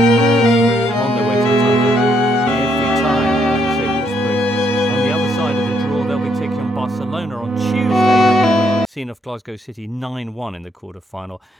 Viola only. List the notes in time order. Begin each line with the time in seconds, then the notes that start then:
Already playing: A#3
0.19 C#4
0.42 A#3
0.68 G3
0.92 G#3
2.46 C#4
4.09 B3
7.42 B3